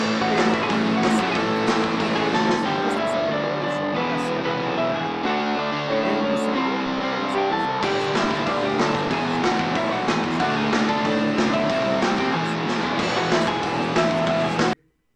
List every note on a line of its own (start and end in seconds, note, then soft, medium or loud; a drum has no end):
0.00 0.68 A2 medium
0.00 1.16 A2 loud
0.00 0.69 E3 loud
0.00 1.18 E3 loud
0.00 0.70 A3 loud
0.00 1.19 A3 loud
0.04 0.19 A1 loud
0.20 0.35 A1 loud
0.20 0.51 F#4 medium
0.20 0.52 F#5 loud
0.35 0.52 A1 loud
0.35 snare loud
0.35 open hi-hat medium
0.53 0.69 A1 medium
0.53 0.61 E4 medium
0.53 0.62 E5 medium
0.53 kick medium
0.62 0.92 G#4 medium
0.62 0.96 G#5 loud
0.69 1.01 A1 loud
0.69 0.85 A2 medium
0.69 0.86 E3 loud
0.69 0.86 E3 medium
0.69 0.83 A3 medium
0.69 0.84 A3 loud
0.69 kick loud
0.69 open hi-hat medium
0.84 1.16 A2 medium
0.84 1.18 E3 medium
0.84 1.17 A3 medium
0.89 1.16 A2 medium
0.95 1.25 F#4 medium
0.95 1.29 F#5 medium
1.02 1.18 A1 loud
1.02 snare loud
1.02 open hi-hat medium
1.17 1.34 A1 medium
1.17 1.97 A2 medium
1.17 2.47 A2 medium
1.17 1.99 E3 loud
1.17 2.48 E3 loud
1.17 2.49 A3 loud
1.17 kick medium
1.22 2.00 A3 loud
1.29 1.36 G#4 medium
1.29 1.37 G#5 medium
1.35 1.66 A1 medium
1.35 2.29 A4 medium
1.35 2.33 A5 loud
1.35 kick loud
1.35 open hi-hat medium
1.67 1.98 A1 medium
1.67 snare loud
1.67 open hi-hat medium
1.84 kick medium
1.98 2.15 A1 medium
1.98 2.14 A2 medium
1.98 2.15 E3 loud
1.98 2.15 E3 medium
1.98 2.14 A3 medium
1.98 2.13 A3 loud
1.98 kick loud
1.98 open hi-hat medium
2.14 2.31 A1 medium
2.14 2.49 A2 medium
2.14 2.48 E3 medium
2.14 2.47 A3 medium
2.14 2.31 G#4 medium
2.14 2.32 G#5 medium
2.32 2.63 F#1 loud
2.32 2.63 A4 medium
2.32 2.65 A5 medium
2.32 snare medium
2.49 snare medium
2.63 2.79 G1 medium
2.63 3.11 G2 loud
2.63 3.93 G2 medium
2.63 3.12 D3 medium
2.63 3.94 D3 medium
2.63 3.11 G3 loud
2.63 3.95 G3 medium
2.63 2.96 G4 medium
2.63 2.96 G5 medium
2.81 2.95 G1 medium
2.96 3.11 G1 medium
2.96 3.27 E4 medium
2.96 3.31 E5 medium
3.12 3.27 G1 medium
3.12 3.93 G2 medium
3.12 3.94 D3 medium
3.12 3.93 G3 medium
3.29 3.43 D2 medium
3.29 3.60 D4 medium
3.29 3.61 D5 medium
3.46 3.60 D2 medium
3.62 3.76 B1 loud
3.62 3.92 D4 medium
3.62 3.93 D5 medium
3.78 3.92 G1 medium
3.93 4.08 E1 medium
3.93 5.22 E2 medium
3.93 4.42 E2 medium
3.93 4.43 B2 loud
3.93 5.23 B2 loud
3.93 4.41 E3 loud
3.93 5.24 E3 loud
3.93 4.40 B3 medium
3.93 4.41 B4 medium
4.09 4.24 E1 medium
4.26 4.40 E1 medium
4.42 4.57 E1 medium
4.42 5.25 E2 medium
4.42 5.23 B2 medium
4.42 5.23 E3 medium
4.42 4.74 B3 medium
4.42 4.78 B4 medium
4.59 4.73 B1 medium
4.75 4.89 B1 medium
4.75 4.91 E4 medium
4.75 4.93 E5 medium
4.91 5.06 G#1 medium
4.91 5.23 G#4 medium
4.96 5.27 G#5 medium
5.08 5.22 E1 medium
5.23 5.38 D2 medium
5.23 5.71 D3 loud
5.23 6.52 D3 loud
5.23 5.72 A3 medium
5.23 6.53 A3 loud
5.23 5.70 D4 loud
5.23 5.55 F#4 medium
5.23 5.59 F#5 loud
5.27 6.54 D4 loud
5.40 5.54 D2 medium
5.56 5.71 D2 medium
5.56 5.87 D4 medium
5.56 5.88 D5 medium
5.71 5.86 D2 medium
5.71 6.53 D3 medium
5.71 6.53 A3 medium
5.71 6.52 D4 medium
5.88 6.03 A2 medium
5.88 6.20 C#4 medium
5.88 6.23 C#5 loud
6.04 6.19 A2 medium
6.21 6.35 F#2 medium
6.21 6.52 C#4 medium
6.21 6.53 C#5 medium
6.37 6.51 D2 medium
6.52 6.68 C2 medium
6.52 7.81 C3 loud
6.52 7.01 C3 medium
6.52 7.02 G3 loud
6.52 7.82 G3 loud
6.52 7.00 C4 medium
6.52 6.99 C4 loud
6.57 7.83 C4 loud
6.57 7.03 C5 medium
6.69 6.84 C2 medium
6.86 7.00 C2 medium
7.00 7.16 C2 medium
7.00 7.82 C3 medium
7.00 7.82 G3 medium
7.00 7.81 C4 medium
7.00 7.33 C4 medium
7.00 7.36 C5 medium
7.17 7.32 G2 medium
7.34 7.48 G2 medium
7.34 7.50 G4 medium
7.34 7.51 G5 medium
7.50 7.64 E2 medium
7.50 7.81 A4 medium
7.50 7.85 A5 medium
7.65 7.80 C2 medium
7.80 7.97 G1 medium
7.80 9.09 G2 medium
7.80 8.14 G2 medium
7.80 9.10 D3 medium
7.80 8.14 D3 medium
7.80 8.15 G3 medium
7.80 9.11 G3 loud
7.80 8.13 G4 medium
7.80 kick loud
7.80 crash loud
7.84 8.14 G5 medium
7.97 8.12 G1 medium
8.14 8.28 G1 medium
8.14 8.31 G2 medium
8.14 8.30 D3 medium
8.14 8.30 G3 medium
8.14 8.45 E4 medium
8.14 8.49 E5 medium
8.14 snare loud
8.14 open hi-hat medium
8.31 8.45 G1 medium
8.31 8.46 G2 medium
8.31 8.46 D3 medium
8.31 8.47 G3 medium
8.31 kick medium
8.47 8.61 D2 medium
8.47 8.78 G2 loud
8.47 8.79 D3 medium
8.47 8.80 G3 loud
8.47 8.62 D4 medium
8.47 8.65 D5 medium
8.47 kick loud
8.47 open hi-hat medium
8.63 8.77 D2 medium
8.63 8.78 G4 medium
8.63 8.81 G5 medium
8.79 8.93 B1 medium
8.79 8.95 G2 medium
8.79 8.95 D3 medium
8.79 8.94 G3 loud
8.79 9.10 A4 medium
8.79 9.13 A5 medium
8.79 snare loud
8.79 open hi-hat medium
8.95 9.09 G1 medium
8.95 9.10 G2 medium
8.95 9.11 D3 medium
8.95 9.10 G3 medium
8.95 kick medium
9.09 9.25 E1 loud
9.09 10.38 E2 medium
9.09 9.42 E2 medium
9.09 10.39 B2 loud
9.09 9.42 B2 medium
9.09 9.43 E3 loud
9.09 10.40 E3 loud
9.09 9.41 G#4 medium
9.09 9.44 G#5 loud
9.09 kick loud
9.09 open hi-hat medium
9.26 9.41 E1 medium
9.43 9.57 E1 medium
9.43 9.60 E2 medium
9.43 9.59 B2 loud
9.43 9.58 E3 medium
9.43 9.74 F#4 medium
9.43 9.77 F#5 medium
9.43 snare loud
9.43 open hi-hat medium
9.59 9.74 E1 medium
9.59 9.74 E2 medium
9.59 9.75 B2 medium
9.59 9.76 E3 loud
9.59 kick medium
9.74 9.90 B1 medium
9.74 10.07 E2 medium
9.74 10.08 B2 loud
9.74 10.08 E3 loud
9.74 9.90 E4 medium
9.74 9.93 E5 medium
9.74 kick loud
9.74 open hi-hat medium
9.90 10.06 B1 medium
9.90 10.06 F#4 medium
9.90 10.08 F#5 medium
10.08 10.22 G#1 medium
10.08 10.24 E2 medium
10.08 10.23 B2 medium
10.08 10.22 E3 loud
10.08 10.38 G#4 medium
10.08 10.40 G#5 medium
10.08 snare loud
10.08 open hi-hat medium
10.23 10.38 E2 medium
10.23 10.40 E2 medium
10.23 10.39 B2 medium
10.23 10.39 E3 loud
10.23 kick medium
10.39 10.54 D2 medium
10.39 11.67 D3 medium
10.39 10.71 D3 medium
10.39 10.72 A3 loud
10.39 11.69 A3 loud
10.39 10.72 D4 loud
10.39 11.70 D4 loud
10.39 10.55 F#4 medium
10.39 10.56 F#5 medium
10.39 kick loud
10.39 open hi-hat medium
10.54 10.70 D2 medium
10.54 10.86 G#4 medium
10.54 10.90 G#5 loud
10.72 10.86 D2 medium
10.72 10.89 D3 medium
10.72 10.89 A3 medium
10.72 10.88 D4 loud
10.72 snare loud
10.72 open hi-hat medium
10.87 11.03 D2 medium
10.87 11.04 D3 medium
10.87 11.05 A3 medium
10.87 11.05 D4 medium
10.87 11.03 A4 medium
10.87 11.06 A5 medium
10.87 kick medium
11.05 11.19 A2 medium
11.05 11.35 D3 loud
11.05 11.37 A3 loud
11.05 11.50 D4 medium
11.05 11.37 D4 loud
11.05 11.56 D5 medium
11.05 kick loud
11.05 open hi-hat medium
11.20 11.35 A2 medium
11.36 11.51 F#2 loud
11.36 11.55 D3 medium
11.36 11.54 A3 medium
11.36 11.53 D4 medium
11.36 snare loud
11.36 open hi-hat medium
11.53 11.68 B1 medium
11.53 11.69 D3 medium
11.53 11.69 A3 medium
11.53 11.69 D4 loud
11.53 11.98 E4 medium
11.53 12.02 E5 loud
11.53 kick medium
11.68 11.84 C2 medium
11.68 12.32 C3 medium
11.68 12.01 C3 medium
11.68 12.33 G3 loud
11.68 12.02 G3 medium
11.68 12.03 C4 loud
11.68 12.34 C4 loud
11.68 kick loud
11.68 open hi-hat medium
11.84 11.99 C2 medium
12.01 12.15 C2 medium
12.01 12.18 C3 medium
12.01 12.18 G3 loud
12.01 12.17 C4 loud
12.01 12.17 G4 medium
12.01 12.18 G5 medium
12.01 snare loud
12.01 open hi-hat medium
12.18 12.32 C2 medium
12.18 12.34 C3 medium
12.18 12.34 G3 medium
12.18 12.33 C4 loud
12.18 12.32 G4 medium
12.18 12.35 G5 medium
12.18 kick medium
12.33 12.96 E2 loud
12.33 12.65 E2 loud
12.33 12.98 B2 loud
12.33 12.66 B2 loud
12.33 12.66 E3 loud
12.33 12.99 E3 loud
12.33 12.78 G#4 medium
12.33 12.78 G#5 medium
12.66 12.83 E2 medium
12.66 12.82 B2 medium
12.66 12.81 E3 medium
12.66 snare medium
12.83 12.96 E2 medium
12.83 12.98 B2 medium
12.83 12.97 E3 loud
12.83 floor tom medium
12.97 13.13 E1 medium
12.97 13.77 E2 loud
12.97 14.25 E2 medium
12.97 14.26 B2 loud
12.97 13.78 B2 loud
12.97 13.77 E3 loud
12.97 kick loud
12.97 crash loud
13.01 14.29 E3 loud
13.14 13.29 E1 medium
13.14 13.30 F#4 medium
13.14 13.32 F#5 medium
13.30 13.45 E1 loud
13.30 13.46 E4 medium
13.30 13.47 E5 loud
13.30 snare loud
13.30 open hi-hat medium
13.47 13.62 E1 medium
13.47 13.92 G#4 medium
13.47 13.96 G#5 loud
13.47 kick medium
13.63 13.93 E1 loud
13.63 kick loud
13.63 open hi-hat medium
13.77 13.93 B2 medium
13.77 13.96 E3 medium
13.81 13.91 E2 medium
13.92 14.10 E1 loud
13.92 14.24 E2 medium
13.92 14.25 B2 medium
13.92 14.29 E3 medium
13.92 open hi-hat medium
13.96 14.26 E4 medium
13.96 14.26 E5 medium
13.96 snare loud
14.11 14.26 E1 medium
14.11 kick medium
14.25 14.57 E1 medium
14.25 14.73 E2 loud
14.25 14.73 E2 medium
14.25 14.73 B2 loud
14.25 14.42 E4 medium
14.25 kick loud
14.25 open hi-hat medium
14.29 14.73 E3 loud
14.29 14.45 E5 medium
14.44 14.58 G#4 medium
14.44 14.59 G#5 loud
14.58 14.73 E1 medium
14.58 14.73 F#4 medium
14.58 14.73 F#5 medium
14.58 snare loud
14.58 open hi-hat medium